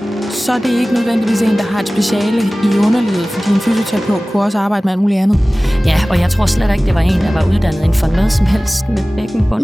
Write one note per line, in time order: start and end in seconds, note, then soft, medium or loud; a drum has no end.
0.00 0.29 G#3 medium
0.00 0.26 G#3 medium
0.00 0.26 D4 medium
0.00 4.04 F4 medium
0.00 0.26 F4 medium
0.00 0.26 G4 loud
0.00 0.30 C5 medium
0.00 0.29 D5 medium
0.00 snare soft
0.00 riser medium
0.07 snare soft
0.12 snare medium
0.17 snare medium
0.22 snare medium
0.22 closed hi-hat medium
0.25 snare medium
0.28 snare medium
0.31 1.42 A#3 medium
0.31 1.42 D4 medium
0.31 1.42 F4 medium
0.31 1.42 G4 medium
0.31 snare medium
0.33 4.05 G3 medium
0.33 4.05 A#4 medium
0.33 kick loud
0.33 snare medium
0.33 closed hi-hat medium
0.53 snare medium
0.65 1.16 C5 medium
0.65 snare loud
0.65 closed hi-hat medium
0.84 snare medium
0.84 closed hi-hat soft
0.96 kick loud
0.96 snare medium
0.96 closed hi-hat medium
1.16 snare soft
1.23 1.40 C5 medium
1.23 snare medium
1.27 snare medium
1.27 closed hi-hat medium
1.31 snare medium
1.34 snare medium
1.37 snare soft
1.44 1.57 A#3 medium
1.44 1.57 D4 medium
1.44 1.57 F4 medium
1.44 1.57 A#4 medium
1.44 1.54 C5 medium
1.44 snare soft
1.47 snare medium
1.58 kick loud
1.58 snare loud
1.58 closed hi-hat medium
1.78 1.88 A#3 medium
1.78 1.88 D4 medium
1.78 1.88 F4 medium
1.78 1.88 G4 medium
1.78 snare medium
1.90 2.06 A#3 medium
1.90 2.06 D4 medium
1.90 2.06 F4 medium
1.90 2.06 G4 medium
1.90 snare loud
1.90 closed hi-hat medium
2.09 2.49 A#3 medium
2.09 2.49 D4 medium
2.09 2.49 F4 medium
2.09 2.49 G4 medium
2.09 2.17 A#4 medium
2.09 snare medium
2.21 2.33 A#4 medium
2.21 kick loud
2.21 snare loud
2.21 closed hi-hat medium
2.40 snare medium
2.40 closed hi-hat medium
2.51 2.81 A#3 medium
2.51 2.81 D4 medium
2.51 2.81 F4 medium
2.51 2.65 G4 medium
2.51 2.81 A#4 medium
2.51 snare loud
2.72 2.79 G4 medium
2.72 snare medium
2.72 closed hi-hat medium
2.83 3.00 A#3 loud
2.83 3.00 D4 medium
2.83 3.00 F4 medium
2.83 3.00 A#4 loud
2.83 kick loud
2.83 snare loud
2.83 closed hi-hat medium
2.93 snare medium
3.08 snare medium
3.14 snare loud
3.14 closed hi-hat medium
3.24 snare medium
3.34 3.77 G4 loud
3.34 snare medium
3.34 closed hi-hat soft
3.40 snare medium
3.46 kick loud
3.46 snare loud
3.46 closed hi-hat medium
3.55 snare medium
3.65 snare medium
3.71 snare medium
3.77 snare loud
3.77 closed hi-hat medium
3.87 snare medium
3.96 4.08 A#3 medium
3.96 4.08 D4 medium
3.96 4.08 F4 medium
3.96 4.08 G4 loud
3.96 snare loud
3.96 closed hi-hat soft
4.02 snare loud
5.33 5.81 F1 medium
5.33 6.42 G#3 medium
5.33 6.42 D4 medium
5.33 6.42 F4 medium
5.33 6.42 G4 medium
5.33 9.52 D5 medium
5.33 9.52 G5 medium
5.33 kick loud
5.33 crash loud
5.53 closed hi-hat soft
5.64 6.16 C5 medium
5.64 cross-stick soft
5.84 kick loud
5.84 closed hi-hat medium
5.96 snare loud
6.15 6.57 F1 loud
6.15 cross-stick soft
6.15 closed hi-hat soft
6.27 6.40 C5 medium
6.47 6.57 G#3 medium
6.47 6.57 D4 medium
6.47 6.57 F4 medium
6.47 6.57 G#4 medium
6.47 6.54 C5 medium
6.47 closed hi-hat medium
6.58 6.75 F1 loud
6.78 6.88 F1 loud
6.78 6.88 G#3 medium
6.78 6.88 D4 medium
6.78 6.88 F4 medium
6.78 6.88 G4 medium
6.78 closed hi-hat medium
6.89 7.06 F2 loud
6.89 7.06 G#3 medium
6.89 7.06 D4 medium
6.89 7.06 F4 medium
6.89 7.06 G4 medium
6.89 kick loud
7.09 7.37 D2 loud
7.09 7.49 G#3 medium
7.09 7.49 D4 medium
7.09 7.49 F4 medium
7.09 7.49 G4 medium
7.09 7.17 C5 medium
7.09 closed hi-hat medium
7.21 7.34 C5 medium
7.21 snare loud
7.40 7.69 F1 medium
7.40 closed hi-hat medium
7.52 7.80 G#3 medium
7.52 7.80 D4 medium
7.52 7.80 F4 medium
7.52 7.80 G#4 medium
7.72 closed hi-hat medium
7.83 8.00 G#3 loud
7.83 8.00 D4 medium
7.83 8.00 F4 medium
7.83 8.00 G#4 loud
7.83 kick loud
8.03 8.44 F1 loud
8.03 closed hi-hat soft
8.15 8.66 G#4 medium
8.15 cross-stick soft
8.34 kick loud
8.34 closed hi-hat medium
8.46 9.06 C2 loud
8.46 snare loud
8.66 cross-stick soft
8.66 closed hi-hat soft
8.96 9.37 G#3 medium
8.96 9.37 D4 medium
8.96 9.37 F4 medium
8.96 9.37 G4 loud
8.96 closed hi-hat medium
9.28 closed hi-hat medium
9.39 9.52 G#3 medium
9.39 9.52 D4 medium
9.39 9.52 F4 medium
9.39 9.52 G4 loud
9.39 kick loud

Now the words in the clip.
så er det ikke nødvendigvis en, der har et speciale i underlivet, fordi en fysioterapeut kunne også arbejde med alt muligt andet. Ja, og jeg tror slet ikke, det var en, der var uddannet inden for noget som helst med bækkenbund.